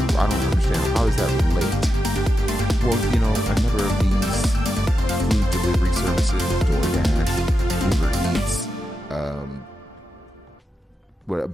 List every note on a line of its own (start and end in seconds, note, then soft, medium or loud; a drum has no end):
0.00 1.35 C3 medium
0.00 1.36 E3 medium
0.00 4.83 G3 medium
0.00 1.36 E4 medium
0.00 4.83 G4 medium
0.09 0.13 E4 medium
0.09 0.19 G4 medium
0.09 kick loud
0.09 snare loud
0.09 closed hi-hat soft
0.09 tambourine soft
0.20 0.29 C2 medium
0.20 0.23 C4 medium
0.20 0.29 G4 medium
0.20 0.30 G4 medium
0.20 closed hi-hat soft
0.20 tambourine soft
0.31 0.40 C2 loud
0.31 0.37 C4 medium
0.31 0.40 E5 medium
0.31 0.40 G5 medium
0.31 0.40 G5 loud
0.31 open hi-hat loud
0.31 ride medium
0.31 tambourine medium
0.42 0.51 C2 medium
0.42 0.51 E4 medium
0.42 0.51 G4 medium
0.42 closed hi-hat soft
0.42 tambourine soft
0.52 0.59 E3 medium
0.52 0.62 G4 medium
0.52 kick loud
0.52 closed hi-hat medium
0.52 tambourine soft
0.63 0.72 C2 medium
0.63 0.72 C4 medium
0.63 0.73 G4 medium
0.63 closed hi-hat soft
0.63 tambourine soft
0.74 0.83 C2 loud
0.74 0.80 E3 medium
0.74 0.84 C5 medium
0.74 0.84 A5 loud
0.74 open hi-hat loud
0.74 ride medium
0.74 tambourine medium
0.85 0.94 C2 medium
0.85 0.94 G4 medium
0.85 0.95 G4 medium
0.85 closed hi-hat medium
0.85 tambourine soft
0.96 1.02 E3 medium
0.96 1.06 G4 medium
0.96 kick loud
0.96 snare loud
0.96 closed hi-hat soft
0.96 tambourine soft
1.07 1.16 C2 medium
1.07 1.13 E3 medium
1.07 1.17 G5 medium
1.07 1.17 A#5 medium
1.07 1.17 A#5 loud
1.07 closed hi-hat soft
1.07 tambourine soft
1.18 1.27 C2 medium
1.18 1.24 E4 medium
1.18 1.27 G4 medium
1.18 open hi-hat loud
1.18 ride medium
1.18 tambourine medium
1.28 1.38 C2 medium
1.28 1.38 G4 medium
1.28 1.35 C5 loud
1.28 closed hi-hat soft
1.28 tambourine soft
1.39 4.84 D3 medium
1.39 1.45 G3 medium
1.39 8.31 A3 medium
1.39 4.84 A#3 medium
1.39 1.49 A#4 medium
1.39 1.49 G5 loud
1.39 kick loud
1.39 closed hi-hat soft
1.39 tambourine soft
1.50 1.59 G1 medium
1.50 1.59 A#3 medium
1.50 1.60 G4 medium
1.50 closed hi-hat soft
1.50 tambourine soft
1.61 1.70 G2 loud
1.61 1.71 G4 medium
1.61 1.67 A#4 loud
1.61 open hi-hat loud
1.61 ride medium
1.61 tambourine medium
1.72 1.81 G1 medium
1.72 1.78 A#3 medium
1.72 closed hi-hat soft
1.72 tambourine soft
1.83 1.86 D4 medium
1.83 1.93 G4 medium
1.83 kick loud
1.83 snare loud
1.83 closed hi-hat soft
1.83 tambourine soft
1.94 2.03 G1 medium
1.94 1.97 A#3 medium
1.94 2.04 G4 medium
1.94 closed hi-hat soft
1.94 tambourine soft
2.04 2.14 G1 loud
2.04 2.11 A#3 medium
2.04 2.14 G5 medium
2.04 2.14 A#5 medium
2.04 open hi-hat loud
2.04 ride medium
2.04 tambourine medium
2.15 2.25 G1 loud
2.15 2.24 D4 medium
2.15 2.25 G4 medium
2.15 closed hi-hat soft
2.15 tambourine soft
2.26 2.32 D4 medium
2.26 2.36 G4 medium
2.26 kick loud
2.26 closed hi-hat medium
2.26 tambourine soft
2.37 2.46 G1 medium
2.37 2.46 A#3 medium
2.37 2.47 G4 medium
2.37 closed hi-hat soft
2.37 tambourine soft
2.48 2.57 G1 loud
2.48 2.52 A3 medium
2.48 2.58 A5 medium
2.48 2.58 C6 loud
2.48 2.58 C6 medium
2.48 open hi-hat loud
2.48 ride medium
2.48 tambourine medium
2.59 2.68 G1 medium
2.59 2.65 A#3 medium
2.59 2.69 G4 medium
2.59 closed hi-hat medium
2.59 tambourine soft
2.70 2.73 D4 medium
2.70 2.80 G4 medium
2.70 kick loud
2.70 snare loud
2.70 closed hi-hat medium
2.70 tambourine soft
2.81 2.90 G1 medium
2.81 2.84 A#3 medium
2.81 2.90 A5 medium
2.81 2.90 C6 loud
2.81 2.91 C6 medium
2.81 closed hi-hat soft
2.81 tambourine soft
2.92 3.01 G2 loud
2.92 2.98 A#3 medium
2.92 3.01 G4 medium
2.92 open hi-hat loud
2.92 ride medium
2.92 tambourine medium
3.02 3.12 G1 medium
3.02 3.12 D4 medium
3.02 3.12 G4 medium
3.02 closed hi-hat medium
3.02 tambourine soft
3.13 3.19 G3 medium
3.13 3.23 G5 medium
3.13 3.23 A#5 loud
3.13 kick loud
3.13 closed hi-hat medium
3.13 tambourine soft
3.24 3.33 G1 medium
3.24 3.33 A#3 medium
3.24 3.34 D5 medium
3.24 closed hi-hat soft
3.24 tambourine soft
3.35 3.44 G2 loud
3.35 3.39 A3 medium
3.35 3.45 D5 medium
3.35 open hi-hat loud
3.35 ride medium
3.35 tambourine medium
3.46 3.55 G1 medium
3.46 3.52 A#3 loud
3.46 closed hi-hat medium
3.46 tambourine soft
3.57 3.61 D4 medium
3.57 3.66 D5 medium
3.57 3.67 D5 medium
3.57 kick loud
3.57 snare loud
3.57 closed hi-hat medium
3.57 tambourine soft
3.68 3.77 G1 medium
3.68 3.71 A#3 medium
3.68 3.77 D5 medium
3.68 closed hi-hat soft
3.68 tambourine soft
3.78 3.88 G1 loud
3.78 3.85 A#3 medium
3.78 3.88 A#5 medium
3.78 3.88 D6 medium
3.78 3.88 D6 loud
3.78 open hi-hat loud
3.78 ride medium
3.78 tambourine medium
3.89 3.99 G1 loud
3.89 3.99 D4 medium
3.89 3.99 D5 medium
3.89 closed hi-hat soft
3.89 tambourine soft
4.00 4.06 G3 medium
4.00 4.10 D5 medium
4.00 kick loud
4.00 closed hi-hat medium
4.00 tambourine soft
4.11 4.20 G1 medium
4.11 4.20 A#3 medium
4.11 4.21 D5 medium
4.11 closed hi-hat soft
4.11 tambourine soft
4.22 4.31 G1 loud
4.22 4.31 G3 loud
4.22 4.32 G5 medium
4.22 4.32 E6 loud
4.22 4.32 E6 medium
4.22 open hi-hat loud
4.22 ride medium
4.22 tambourine medium
4.33 4.42 G1 medium
4.33 4.39 A#3 loud
4.33 4.42 D5 medium
4.33 4.43 D5 medium
4.33 closed hi-hat medium
4.33 tambourine soft
4.44 4.53 A3 medium
4.44 4.53 D5 medium
4.44 kick loud
4.44 snare loud
4.44 closed hi-hat medium
4.44 tambourine soft
4.55 4.64 G1 medium
4.55 4.58 A#3 medium
4.55 4.64 G5 medium
4.55 4.64 E6 medium
4.55 closed hi-hat soft
4.55 tambourine soft
4.65 4.75 G2 loud
4.65 4.72 A#3 medium
4.65 4.75 D5 medium
4.65 open hi-hat loud
4.65 ride medium
4.65 tambourine medium
4.76 4.86 G1 medium
4.76 4.80 A3 medium
4.76 4.86 D5 medium
4.76 closed hi-hat medium
4.76 tambourine soft
4.87 8.32 C3 medium
4.87 4.93 F3 medium
4.87 8.32 F3 medium
4.87 8.32 F4 medium
4.87 8.32 A4 medium
4.87 4.97 F5 medium
4.87 4.97 A5 loud
4.87 kick loud
4.87 closed hi-hat medium
4.87 tambourine soft
4.98 5.07 F1 medium
4.98 5.07 C4 medium
4.98 5.08 C5 medium
4.98 closed hi-hat soft
4.98 tambourine soft
5.09 5.18 F2 loud
5.09 5.19 C5 medium
5.09 5.15 F5 loud
5.09 open hi-hat loud
5.09 ride medium
5.09 tambourine medium
5.20 5.29 F1 medium
5.20 5.26 C4 medium
5.20 closed hi-hat medium
5.20 tambourine soft
5.31 5.34 F4 medium
5.31 5.40 C5 medium
5.31 kick loud
5.31 snare loud
5.31 closed hi-hat medium
5.31 tambourine soft
5.41 5.51 F1 medium
5.41 5.45 C4 medium
5.41 5.51 C5 medium
5.41 closed hi-hat soft
5.41 tambourine soft
5.52 5.62 F1 loud
5.52 5.58 C4 medium
5.52 5.62 A5 medium
5.52 5.62 C6 loud
5.52 5.62 C6 medium
5.52 open hi-hat loud
5.52 ride medium
5.52 tambourine medium
5.63 5.73 F1 loud
5.63 5.72 F4 medium
5.63 5.73 C5 medium
5.63 closed hi-hat medium
5.63 tambourine soft
5.74 5.80 F4 medium
5.74 5.84 C5 medium
5.74 kick loud
5.74 closed hi-hat medium
5.74 tambourine soft
5.85 5.94 F1 medium
5.85 5.94 C4 medium
5.85 5.95 C5 medium
5.85 closed hi-hat soft
5.85 tambourine soft
5.96 6.05 F1 loud
5.96 6.00 A3 medium
5.96 6.06 F5 medium
5.96 6.06 D6 medium
5.96 6.06 D6 loud
5.96 open hi-hat loud
5.96 ride medium
5.96 tambourine medium
6.07 6.16 F1 medium
6.07 6.13 C4 medium
6.07 6.17 C5 medium
6.07 closed hi-hat medium
6.07 tambourine soft
6.18 6.21 F4 medium
6.18 6.27 C5 medium
6.18 kick loud
6.18 snare loud
6.18 closed hi-hat medium
6.18 tambourine soft
6.29 6.38 F1 medium
6.29 6.32 C4 medium
6.29 6.38 F5 medium
6.29 6.38 D6 loud
6.29 closed hi-hat soft
6.29 tambourine soft
6.39 6.49 F2 loud
6.39 6.45 C4 medium
6.39 6.49 C5 medium
6.39 open hi-hat loud
6.39 ride medium
6.39 tambourine medium
6.50 6.59 F1 medium
6.50 6.59 F4 medium
6.50 6.60 C5 medium
6.50 closed hi-hat medium
6.50 tambourine soft
6.61 6.67 F3 medium
6.61 6.71 A4 medium
6.61 6.71 F5 loud
6.61 kick loud
6.61 closed hi-hat medium
6.61 tambourine soft
6.72 6.81 F1 medium
6.72 6.81 C4 medium
6.72 6.82 F4 medium
6.72 closed hi-hat soft
6.72 tambourine soft
6.83 6.92 F2 loud
6.83 6.86 A3 medium
6.83 6.93 F4 medium
6.83 open hi-hat loud
6.83 ride medium
6.83 tambourine medium
6.94 7.03 F1 medium
6.94 7.00 C4 loud
6.94 closed hi-hat medium
6.94 tambourine soft
7.05 7.08 F4 medium
7.05 7.14 F4 medium
7.05 kick loud
7.05 snare loud
7.05 closed hi-hat medium
7.05 tambourine soft
7.15 7.25 F1 medium
7.15 7.19 C4 medium
7.15 7.25 F4 medium
7.15 closed hi-hat soft
7.15 tambourine soft
7.26 7.36 F1 loud
7.26 7.32 C4 medium
7.26 7.36 F5 medium
7.26 7.36 A5 loud
7.26 7.36 A5 medium
7.26 open hi-hat loud
7.26 ride medium
7.26 tambourine medium
7.37 7.46 F1 loud
7.37 7.46 F4 medium
7.37 7.47 F4 medium
7.37 closed hi-hat medium
7.37 tambourine soft
7.48 7.54 F3 medium
7.48 7.58 F4 medium
7.48 kick loud
7.48 closed hi-hat medium
7.48 tambourine soft
7.59 7.68 F1 medium
7.59 7.68 C4 medium
7.59 7.69 F4 medium
7.59 closed hi-hat soft
7.59 tambourine soft
7.70 7.79 F1 loud
7.70 7.79 F3 loud
7.70 7.80 A4 medium
7.70 7.80 F5 loud
7.70 open hi-hat loud
7.70 ride medium
7.70 tambourine medium
7.81 7.90 F1 medium
7.81 7.87 C4 loud
7.81 7.90 F4 medium
7.81 closed hi-hat medium
7.81 tambourine soft
7.92 8.01 A3 medium
7.92 8.01 F4 medium
7.92 kick loud
7.92 snare loud
7.92 open hi-hat medium
7.92 tambourine soft
8.02 8.12 C2 medium
8.02 8.06 C4 medium
8.02 8.12 F4 medium
8.02 8.12 D5 medium
8.02 closed hi-hat soft
8.02 tambourine soft
8.13 8.23 F1 loud
8.13 8.19 C4 medium
8.13 8.23 F4 medium
8.13 open hi-hat loud
8.13 ride medium
8.13 tambourine medium
8.24 8.33 F2 medium
8.24 8.28 A3 medium
8.24 8.34 F4 medium
8.24 closed hi-hat medium
8.24 tambourine soft
8.35 8.55 G1 loud
8.35 8.55 A#2 medium
8.35 8.55 G3 loud
8.35 8.55 G3 medium
8.35 8.55 A3 medium
8.35 8.55 D4 medium
8.35 8.55 A4 medium
8.35 8.51 D5 medium
8.35 snare loud
8.35 open hi-hat medium